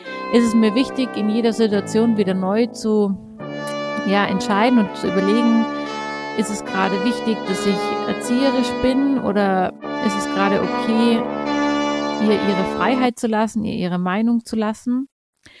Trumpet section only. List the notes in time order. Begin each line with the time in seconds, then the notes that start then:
0.05 C5
0.87 G4
1.52 G4
1.72 A4
3.40 D5
4.23 B4
4.86 A4
5.04 D5
5.86 A4
6.48 A4
6.66 B4
7.46 G#4
8.24 B4
9.83 D5
10.62 B4
11.27 A4
11.46 D5
12.29 A4
12.91 A4